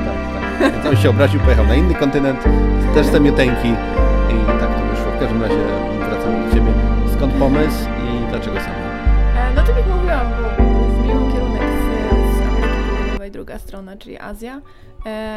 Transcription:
0.00 0.89 C2 loud
0.00 2.45 C3 medium
0.00 0.42 G3 medium
0.00 2.45 G3 medium
0.00 0.43 A#3 medium
0.00 2.41 A#3 medium
0.00 2.42 D4 soft
0.00 0.42 E4 medium
0.00 2.47 E4 medium
0.00 10.55 G4 medium
0.00 2.41 C5 medium
0.00 2.41 E5 medium
0.00 10.55 G5 medium
0.42 1.43 G3 medium
0.42 1.94 A#3 medium
0.42 2.56 E4 medium
0.93 1.42 G2 loud
1.43 1.92 C2 loud
1.43 3.47 G3 medium
1.95 3.48 A#3 medium
2.44 3.94 G1 loud
2.44 6.51 G2 medium
2.44 6.48 G3 medium
2.44 4.48 A#3 medium
2.44 2.87 D4 medium
2.44 4.48 F4 medium
2.44 2.86 A4 medium
2.44 13.17 D5 medium
2.88 2.95 C5 medium
2.95 3.94 D4 medium
2.95 3.93 A#4 medium
3.47 4.49 F3 medium
3.47 4.48 A#3 medium
3.47 4.50 D4 medium
3.97 6.48 G1 loud
3.97 4.46 E4 medium
3.97 4.45 C5 loud
4.48 5.50 F3 medium
4.48 4.96 A3 soft
4.48 4.96 A#3 soft
4.48 6.00 A#3 medium
4.48 7.55 D4 medium
4.48 5.47 F4 medium
4.48 5.46 D5 loud
5.50 7.54 F3 medium
5.50 6.23 D4 medium
5.50 6.29 A#4 medium
6.01 7.53 A#3 medium
6.26 6.51 A3 medium
6.26 6.52 F4 medium
6.52 9.02 G1 loud
6.52 10.58 G2 medium
6.52 7.20 A3 medium
6.52 7.20 A#3 medium
6.52 7.20 F4 medium
7.54 8.55 F3 medium
7.54 8.55 A#3 medium
7.54 8.56 D4 medium
8.56 9.57 F3 medium
8.56 10.07 A#3 medium
8.56 11.61 D4 medium
9.06 9.55 G1 loud
9.57 10.55 G1 loud
9.57 11.60 F3 medium
10.08 10.69 A#3 medium
10.58 12.07 G1 loud
10.58 13.17 G2 medium
10.58 11.26 A3 medium
10.58 11.07 B3 medium
10.58 11.27 F4 medium
10.58 11.11 G4 medium
10.58 13.17 G4 medium
10.58 13.17 B5 medium
11.09 11.58 C4 medium
11.09 11.61 A4 medium
11.59 12.61 F3 medium
11.59 12.62 B3 medium
11.59 12.62 D4 medium
11.59 12.02 D4 medium
11.59 12.05 B4 medium
12.04 12.11 A4 medium
12.10 13.17 G1 loud
12.10 12.58 A3 medium
12.10 13.17 B3 medium
12.10 12.59 F4 medium
12.10 13.17 G4 medium
12.62 13.17 F3 medium
12.62 13.17 B3 medium
12.62 13.17 D4 medium
12.62 13.17 E5 medium

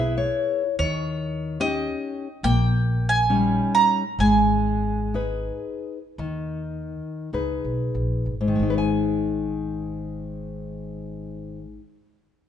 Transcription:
0.00 0.22 B1 medium
0.00 0.62 E4 soft
0.00 0.62 G#4 soft
0.00 0.63 B4 medium
0.00 0.16 E5 medium
0.18 0.74 C#5 medium
0.79 1.86 D#2 loud
0.79 1.57 D#3 medium
0.79 1.60 C#5 medium
1.60 2.26 C#4 medium
1.60 2.26 D#4 medium
1.60 2.27 G4 medium
1.60 2.46 D#5 medium
2.43 3.58 A#1 loud
2.43 3.27 A#3 medium
2.43 3.09 G5 loud
3.09 3.74 G#5 loud
3.30 4.03 G3 medium
3.30 4.02 C#4 medium
3.30 4.02 D#4 soft
3.75 4.20 A#5 loud
4.19 5.49 G#1 loud
4.19 5.13 G#3 medium
4.19 7.29 G#5 medium
5.14 5.98 D#4 medium
5.14 5.98 G#4 soft
5.14 5.98 B4 medium
6.18 6.92 D#2 medium
6.18 7.29 D#3 medium
7.33 7.60 C#2 medium
7.33 8.34 D#4 soft
7.33 8.34 G#4 soft
7.33 8.34 B4 medium
7.64 7.92 B1 medium
7.95 8.23 A#1 medium
8.26 8.55 G#1 medium
8.41 11.58 G#2 soft
8.48 11.65 D#3 soft
8.55 11.72 G#3 soft
8.59 11.77 G#1 medium
8.59 11.80 D#4 soft
8.70 8.77 B4 soft
8.78 11.95 G#5 medium

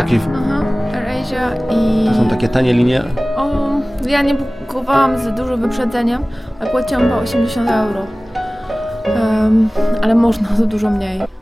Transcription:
0.00 0.65 C#2 medium
0.00 0.09 G#2 medium
0.00 0.25 C#3 medium
0.00 0.65 E3 medium
0.00 2.04 G#4 medium
0.00 0.65 A4 medium
0.00 0.65 C#5 medium
0.00 2.03 E5 medium
0.00 0.65 F#5 medium
0.00 0.65 G#5 loud
0.09 0.43 G#2 medium
0.26 0.61 C#3 medium
0.44 0.60 G#2 medium
0.61 1.67 G#1 medium
0.61 1.67 G#2 medium
0.79 1.13 D#3 medium
1.15 1.49 D#3 soft
1.32 2.04 B3 medium
1.50 1.86 D#3 soft
1.69 2.04 G#1 medium
1.69 2.06 G#2 medium
1.69 2.04 D#5 medium
1.88 2.06 D#3 soft
2.07 2.77 B1 medium
2.07 2.79 B2 medium
2.07 2.25 F#5 medium
2.26 2.61 F#3 soft
2.26 2.78 A5 medium
2.44 2.80 D#4 soft
2.63 2.81 F#3 soft
2.81 4.89 C#3 soft
3.17 3.85 D#5 medium
3.53 4.89 G#3 soft
3.53 4.90 C#4 soft
3.53 4.90 E4 soft
4.24 4.96 C#5 medium
4.93 6.96 C#3 soft
4.93 5.62 G#4 medium
4.93 6.27 E5 medium
5.62 6.95 A3 soft
5.62 6.96 C#4 soft
5.62 6.96 G#4 soft
6.65 7.00 D#5 medium
6.99 9.03 F#2 medium
6.99 7.98 A4 medium
6.99 7.31 C#5 medium
7.32 7.68 C#5 medium
7.67 9.03 A3 soft
7.67 9.03 C#4 soft
7.67 9.03 F#4 medium
7.67 8.38 G#5 medium
8.35 8.68 F#5 medium
8.70 9.07 D#5 medium
9.05 10.45 G#2 medium
9.05 9.75 G#4 medium
9.05 9.79 C#5 medium
9.75 10.47 G#3 soft
9.75 10.47 C#4 soft
9.75 10.48 D#4 soft
9.75 10.82 G#4 medium
9.75 10.88 D#5 medium
10.49 11.19 G#2 medium
10.84 11.22 F#5 medium
11.20 11.26 C#2 soft
11.20 11.26 B4 medium
11.20 11.26 E5 medium

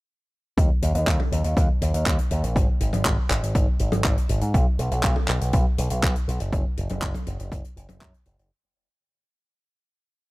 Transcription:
0.58 0.68 D#2 loud
0.58 kick loud
0.58 closed hi-hat loud
0.82 0.93 D#2 loud
0.82 closed hi-hat loud
0.95 1.05 D#2 medium
0.95 closed hi-hat medium
1.07 1.18 D#2 loud
1.07 kick loud
1.07 clap loud
1.07 closed hi-hat loud
1.20 high tom medium
1.32 1.43 D#2 medium
1.32 closed hi-hat medium
1.44 1.55 D#2 medium
1.44 closed hi-hat medium
1.57 1.67 D#2 loud
1.57 kick loud
1.57 closed hi-hat medium
1.82 1.92 D#2 medium
1.82 closed hi-hat loud
1.94 2.05 D#2 medium
1.94 closed hi-hat medium
2.06 2.17 D#2 loud
2.06 kick loud
2.06 clap loud
2.06 closed hi-hat medium
2.19 closed hi-hat medium
2.31 2.42 D#2 medium
2.31 closed hi-hat medium
2.43 2.54 A#1 medium
2.43 closed hi-hat medium
2.56 2.67 G#1 loud
2.56 kick loud
2.56 closed hi-hat medium
2.80 2.91 G#1 medium
2.80 closed hi-hat medium
2.93 3.04 G#1 medium
2.93 closed hi-hat medium
2.93 high tom medium
3.05 3.16 G#1 loud
3.05 kick loud
3.05 clap loud
3.05 closed hi-hat medium
3.30 3.41 G#1 medium
3.30 clap medium
3.30 closed hi-hat loud
3.42 3.53 G#1 medium
3.42 closed hi-hat medium
3.55 3.66 G#1 loud
3.55 kick loud
3.55 closed hi-hat loud
3.79 3.91 G#1 medium
3.79 closed hi-hat medium
3.92 4.03 G#1 medium
3.92 closed hi-hat medium
3.92 high tom medium
4.04 4.15 G#1 loud
4.04 kick loud
4.04 clap loud
4.04 closed hi-hat medium
4.18 closed hi-hat medium
4.29 4.40 G#1 medium
4.29 closed hi-hat medium
4.41 4.52 G#2 medium
4.41 closed hi-hat medium
4.54 4.65 B1 loud
4.54 kick loud
4.54 closed hi-hat medium
4.79 4.90 B1 loud
4.79 closed hi-hat medium
4.91 5.02 B1 medium
4.91 closed hi-hat medium
5.03 5.15 B1 loud
5.03 kick loud
5.03 clap loud
5.03 closed hi-hat medium
5.16 high tom medium
5.28 5.39 B1 medium
5.28 clap medium
5.28 closed hi-hat medium
5.41 5.52 B1 medium
5.41 closed hi-hat medium
5.53 5.64 B1 loud
5.53 kick loud
5.53 closed hi-hat medium
5.78 5.89 B1 medium
5.78 closed hi-hat loud
5.90 6.01 B1 medium
5.90 closed hi-hat medium
6.03 6.14 B1 loud
6.03 kick loud
6.03 clap loud
6.03 closed hi-hat medium
6.16 closed hi-hat medium
6.28 6.39 B1 loud
6.28 closed hi-hat medium
6.40 6.51 F#1 medium
6.40 closed hi-hat medium
6.53 6.63 F#1 loud
6.53 kick loud
6.53 closed hi-hat medium
6.77 6.88 F#1 loud
6.77 closed hi-hat medium
6.89 7.01 F#1 medium
6.89 closed hi-hat medium
6.89 high tom medium
7.02 7.13 F#1 loud
7.02 kick loud
7.02 clap loud
7.02 closed hi-hat medium
7.14 closed hi-hat medium
7.14 high tom medium
7.27 7.38 F#1 medium
7.27 closed hi-hat medium
7.39 7.50 F#1 medium
7.39 closed hi-hat medium
7.52 7.62 F#1 loud
7.52 kick loud
7.52 closed hi-hat loud
7.64 closed hi-hat medium
7.76 7.87 F#1 medium
7.76 closed hi-hat loud
7.89 8.00 F#1 medium
7.89 closed hi-hat medium
7.89 high tom medium
8.01 8.12 F#2 loud
8.01 kick loud
8.01 clap loud
8.01 closed hi-hat medium
8.14 closed hi-hat medium
8.26 8.37 F#1 loud
8.26 closed hi-hat medium
8.38 8.49 F#1 medium
8.38 closed hi-hat medium

